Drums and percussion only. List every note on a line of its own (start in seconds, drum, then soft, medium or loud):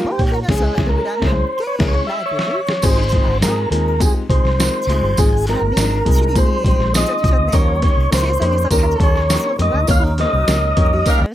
0.19 kick medium
0.19 open hi-hat soft
0.49 kick loud
0.49 snare loud
0.49 crash medium
0.78 kick loud
0.78 snare loud
1.22 kick loud
1.22 snare loud
1.80 kick loud
1.80 snare loud
1.80 crash medium
2.39 snare medium
2.69 snare medium
2.82 kick loud
2.82 closed hi-hat medium
2.82 crash loud
2.82 tambourine medium
3.12 kick medium
3.12 snare soft
3.12 closed hi-hat medium
3.42 snare loud
3.42 closed hi-hat loud
3.42 tambourine loud
3.72 closed hi-hat medium
4.00 kick medium
4.00 closed hi-hat medium
4.00 tambourine medium
4.30 kick loud
4.30 closed hi-hat medium
4.45 snare soft
4.60 snare loud
4.60 closed hi-hat medium
4.60 tambourine loud
4.90 closed hi-hat medium
5.17 kick loud
5.17 closed hi-hat loud
5.17 tambourine medium
5.47 snare soft
5.47 closed hi-hat medium
5.77 snare loud
5.77 closed hi-hat loud
5.77 tambourine loud
6.06 kick medium
6.06 closed hi-hat loud
6.35 kick loud
6.35 closed hi-hat medium
6.35 tambourine medium
6.65 kick loud
6.65 closed hi-hat medium
6.80 snare soft
6.94 snare loud
6.94 closed hi-hat medium
6.94 tambourine loud
7.24 kick loud
7.24 closed hi-hat medium
7.52 kick loud
7.52 closed hi-hat loud
7.52 tambourine medium
7.82 kick medium
7.82 snare soft
7.82 closed hi-hat medium
8.12 snare loud
8.12 closed hi-hat medium
8.12 tambourine loud
8.42 closed hi-hat medium
8.71 kick medium
8.71 closed hi-hat medium
8.71 tambourine medium
9.00 kick loud
9.00 closed hi-hat medium
9.16 snare soft
9.30 snare loud
9.30 closed hi-hat medium
9.30 tambourine loud
9.59 closed hi-hat medium
9.87 kick loud
9.87 closed hi-hat loud
9.87 tambourine loud
10.18 snare soft
10.18 closed hi-hat medium
10.48 snare loud
10.48 closed hi-hat loud
10.48 tambourine medium
10.77 kick medium
10.77 closed hi-hat medium
11.06 kick loud
11.06 closed hi-hat medium
11.06 tambourine medium